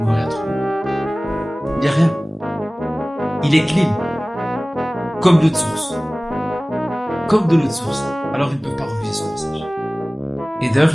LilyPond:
<<
  \new Staff \with { instrumentName = "Euphonium" } { \time 2/4 \tempo 4 = 154 dis'2 | e'2 | e'4. r8 | b8 b8 b8 b8 |
b8 b8 b8 b8 | b8 b8 b8 b8 | b8 b8 b8 b8 | b8 b8 b8 b8 |
b8 b8 b8 b8 | gis8 gis8 gis8 gis8 | gis8 gis8 gis8 gis8 | r8 gis8 r8 gis8 |
r8 g8 r8 g8 | r8 gis8 r8 gis8 | }
  \new Staff \with { instrumentName = "Trumpet" } { \time 2/4 g'8 ais'16 gis'16 g'4 | g'8 gis'16 ais'16 b'8 ais'16 b'16 | cis''4. r8 | ais8 gis16 ais16 b8 cis'8 |
b8 ais16 gis16 gis4 | ais8 gis16 ais16 b8 cis'8 | b8 ais8 gis8. r16 | dis'8. cis'16 b8 ais8 |
b8. cis'16 dis'8 b8 | ais8 gis16 ais16 b16 ais8 b16 | cis'4. r8 | ais'4 gis'4 |
g'8 g'4. | r8 e'4 dis'8 | }
  \new Staff \with { instrumentName = "Trombone" } { \clef bass \time 2/4 g2 | gis2 | gis4. r8 | gis8 gis8 gis8 gis8 |
gis8 gis8 gis8 gis8 | gis8 gis8 gis8 gis8 | gis8 gis8 gis8 gis8 | gis8 gis8 gis8 gis8 |
gis8 gis8 gis8 gis8 | e8 e8 e8 e8 | e8 e8 e8 e8 | r8 e8 r8 e8 |
r8 dis8 r8 dis8 | r8 e8 r8 e8 | }
  \new Staff \with { instrumentName = "Tuba" } { \clef bass \time 2/4 dis,4 bis,,4 | cis,4 gis,,4 | cis,4 ais,,8 gis,,8 | gis,,4 dis,4 |
gis,,4 eis,,4 | e,,4 b,,4 | e,,8 b,,8 ais,,8 gis,,8 | gis,,4 dis,4 |
gis,,4 b,,4 | e,,4 bis,,4 | cis,4 gis,,4 | cis,4 gis,,4 |
dis,4 ais,,4 | cis,4 gis,,4 | }
>>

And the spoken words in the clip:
ne vont rien trouver. Il n'y a rien. Il est clean, comme l'autre source. Comme de l'autre source. Alors ils ne peuvent pas refuser son message. Et d'ailleurs,